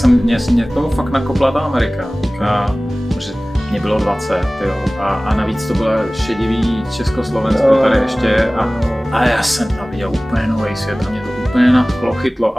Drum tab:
CC |--------|--------|x-------|--------|
HH |xoxoxoxo|xoxoxoxo|-oxoxoxo|xoxoxoxo|
SD |--o---o-|--o---o-|--o---o-|--o---o-|
BD |o-o-o-o-|o-o-o-o-|o-o-o-o-|o-o-o-o-|

CC |--------|--------|--------|
HH |xoxoxoxo|xoxoxoxo|xoxoxoxo|
SD |--o---o-|--o---o-|--o---o-|
BD |o-o-o-o-|o-o-o-oo|--o-o-o-|